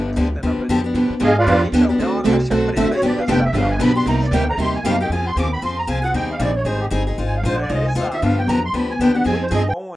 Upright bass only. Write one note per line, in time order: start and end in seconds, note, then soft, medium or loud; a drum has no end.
0.00 0.16 G1 medium
0.17 0.42 D2 loud
0.43 0.57 D#2 medium
0.58 muted upright bass stroke soft
0.69 0.93 F2 medium
0.94 1.08 G2 medium
1.10 muted upright bass stroke soft
1.21 1.46 G#2 loud
1.47 1.72 F2 medium
1.72 1.98 D#2 medium
1.98 2.24 D2 medium
2.25 2.50 C2 loud
2.51 2.76 B1 medium
2.76 2.90 A1 medium
2.92 muted upright bass stroke soft
3.02 3.16 G1 medium
3.17 muted upright bass stroke soft
3.28 3.52 F1 loud
3.53 3.79 G1 loud
3.79 4.05 B1 loud
4.06 4.31 C2 medium
4.31 4.57 D2 loud
4.57 4.83 D#2 medium
4.83 5.09 F#2 medium
5.09 5.35 F2 medium
5.36 5.61 D#2 loud
5.62 5.87 F2 medium
5.87 6.13 C2 medium
6.14 6.39 D#2 medium
6.39 6.64 A#1 loud
6.65 6.91 G#1 medium
6.91 7.17 G1 medium
7.18 7.43 G#1 medium
7.43 7.69 A#1 loud
7.70 7.95 C2 medium
7.95 8.21 D#2 medium
8.22 8.47 G2 medium
8.47 8.72 F2 loud
8.73 8.98 D2 medium
8.99 9.24 D#2 medium
9.25 9.51 F2 medium
9.51 9.74 G2 loud